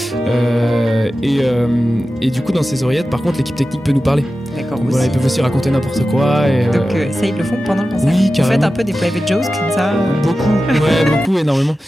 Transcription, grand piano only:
0.00 0.14 G#2 soft
0.00 0.11 D#4 soft
0.00 0.15 F4 soft
0.00 0.14 C5 soft
0.11 0.59 A#2 soft
0.11 0.58 D#4 soft
0.11 0.58 G4 soft
0.11 0.59 D#5 soft
0.61 1.10 A#2 soft
0.61 1.08 D4 soft
0.61 1.08 F4 soft
0.61 1.09 F5 soft
1.13 2.08 D#2 soft
1.37 1.77 A#2 soft
1.62 2.01 D#4 soft
1.86 2.10 A#2 soft
2.11 3.04 D#2 soft
2.35 2.74 D#3 soft
2.59 2.98 D#4 soft
2.82 3.07 D#3 soft
3.06 4.00 D#2 soft
3.30 3.69 D#3 soft
3.55 3.93 D#4 soft
3.78 4.03 D#3 soft
4.02 4.96 D#2 soft
4.26 4.65 A#2 soft
4.52 4.90 D#4 soft
4.76 5.00 A#2 soft
5.00 5.46 G2 soft
5.23 5.45 A#4 soft
5.23 5.45 C5 soft
5.48 5.94 F2 soft
5.71 5.93 G#4 soft
5.71 5.93 C5 soft
5.95 6.42 A2 soft
6.19 6.41 F#4 soft
6.19 6.41 C5 soft
6.44 6.90 G2 soft
6.67 6.89 G4 soft
6.67 6.89 A#4 soft
6.89 7.38 G#2 soft
7.15 7.38 D#4 soft
7.15 7.38 G#4 soft
7.40 7.89 A#2 soft
7.65 7.88 D4 soft
7.65 7.88 G#4 soft
7.92 8.91 D#2 soft
8.18 8.59 A#2 soft
8.43 8.84 A#3 soft
8.69 8.94 A#2 soft
8.93 9.41 G#2 soft
9.43 9.88 C4 soft
9.43 9.88 D#4 soft
9.43 9.89 G#4 soft
9.91 10.38 A#2 soft
9.91 10.35 C#4 soft
9.91 10.36 D#4 soft
9.91 10.36 G4 soft
10.39 10.86 C2 medium
10.39 10.84 C4 soft
10.39 10.84 D#4 soft
10.39 10.84 G#4 soft
10.86 11.25 A#1 medium
10.86 11.25 C#4 soft
10.86 11.25 F4 soft
10.86 11.25 A#4 soft

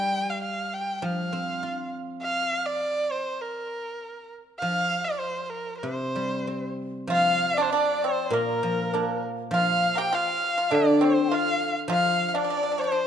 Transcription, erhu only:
0.00 0.31 G5 medium
0.30 0.42 F5 medium
0.42 0.75 F5 medium
0.74 0.98 G5 medium
0.98 1.06 G5 soft
1.05 1.94 F5 medium
2.22 2.68 F5 medium
2.66 3.13 D5 medium
3.11 3.43 C5 medium
3.41 4.33 A#4 medium
4.59 5.06 F5 medium
5.05 5.21 D5 medium
5.20 5.46 C5 medium
5.46 5.78 A#4 medium
5.46 5.51 C5 soft
5.78 6.71 C5 medium
7.12 7.59 F5 medium
7.57 7.64 D5 medium
7.63 7.72 C5 medium
7.71 8.03 D5 medium
8.02 8.35 C5 medium
8.34 9.24 A#4 medium
9.54 9.99 F5 loud
9.98 10.16 G5 medium
10.15 10.76 F5 medium
10.75 11.06 D5 medium
11.04 11.36 C5 medium
11.34 11.77 F5 loud
11.93 12.28 F5 loud
12.28 12.38 F5 medium
12.36 12.82 D5 loud
12.80 13.06 C5 medium

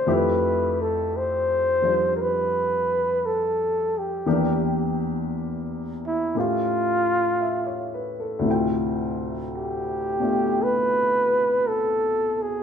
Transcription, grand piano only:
0.07 4.26 F2 medium
0.07 1.81 F3 soft
0.07 4.26 A3 soft
0.07 4.26 E4 soft
0.07 4.26 G4 medium
1.82 4.25 F3 soft
1.82 4.26 G3 soft
1.82 4.25 D4 soft
1.82 4.27 F4 soft
4.26 6.36 E2 soft
4.26 6.36 E3 soft
4.26 6.36 A#3 soft
4.26 6.36 D4 soft
4.26 6.36 G4 medium
6.35 8.40 A2 soft
6.35 8.46 A3 soft
6.35 8.47 C#4 soft
6.35 8.47 F4 soft
6.35 8.47 G4 soft
7.41 7.91 E5 soft
7.66 8.13 C#5 soft
7.94 8.26 B4 soft
8.20 8.57 A4 soft
8.39 12.63 D2 soft
8.39 12.63 A2 soft
8.44 12.63 C3 soft
8.44 12.63 E4 soft
8.48 10.19 F4 soft
8.48 12.63 G5 soft
10.19 12.63 B2 soft
10.19 12.63 A3 soft
10.19 12.63 D4 soft
10.19 12.63 F4 soft

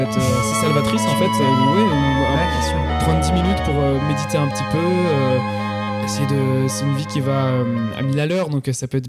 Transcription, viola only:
0.05 0.98 A4 medium
0.96 1.44 C#5 medium
1.43 1.92 E5 medium
1.91 2.40 C#5 medium
2.39 2.91 B4 medium
2.89 3.44 A4 medium
3.43 3.97 C#5 medium
3.97 7.72 C5 medium

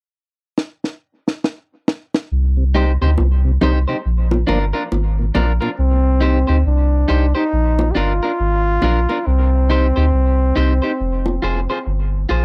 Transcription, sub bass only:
2.32 2.97 C2 loud
3.02 3.17 D2 medium
3.19 3.58 C2 loud
3.62 3.86 C2 medium
4.06 4.45 A#1 medium
4.49 4.73 G1 medium
4.92 5.31 G#1 medium
5.35 5.59 A#1 medium
5.79 6.45 C2 loud
6.49 6.64 D2 medium
6.66 7.05 C2 loud
7.10 7.34 C2 medium
7.53 7.92 A#1 medium
7.96 8.20 G1 medium
8.40 8.79 G#1 medium
8.83 9.07 A#1 medium
9.27 9.92 C2 loud
9.97 10.12 D2 medium
10.13 10.52 C2 medium
10.57 10.81 C2 medium
11.00 11.39 F1 medium
11.43 11.67 F1 medium
11.87 12.26 G1 medium
12.30 12.44 A#1 medium

